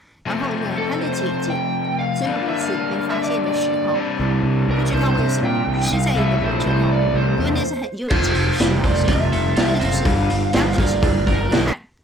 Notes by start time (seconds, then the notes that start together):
0.26 F2 C3 F3 A3 C4
0.78 A4
1.01 C5
1.13 C5
1.50 G5
1.99 F5
2.24 G2 D3 G3 A#3 D4
2.48 E5
2.61 F5
3.10 E5
3.22 D5
3.46 D5
3.94 C3 G3 C4 D4
4.20 C2
4.43 C2
4.69 C2 A#4
4.93 C2 C5
5.09 C5
5.19 C3
5.43 A#2 G5
5.67 C2
5.92 C2 F5
6.15 C2 C3 E3 A3 E4 E5
6.42 A#1 C5
6.66 C2 C5
6.92 D5
7.14 C2 C5
7.39 E2
8.10 F1 F2 C3 F3 C5, kick, crash
8.35 F2 C3, open hi-hat
8.59 F1 F2 C3 G3, snare, open hi-hat
8.84 F1 F2 C3 C4 D5, kick, open hi-hat
9.08 F1 F2 C3 F4 E5, kick, open hi-hat
9.32 F1 F2 C3 A4, open hi-hat
9.56 C2 F2 C3 F4, snare, open hi-hat
9.80 F#1 F2 C3 C4, open hi-hat
9.85 F5
10.05 G1 G2 D3 G3, kick, open hi-hat
10.30 G2 D3, open hi-hat
10.53 G1 G2 D3 F3, snare, open hi-hat
10.78 G1 G2 D3 A#3 D5, kick, open hi-hat
11.02 G1 G2 D3 D4, kick, open hi-hat
11.26 G1 G2 D3 A#4, kick, open hi-hat
11.51 B1 G2 D3 D4, snare, open hi-hat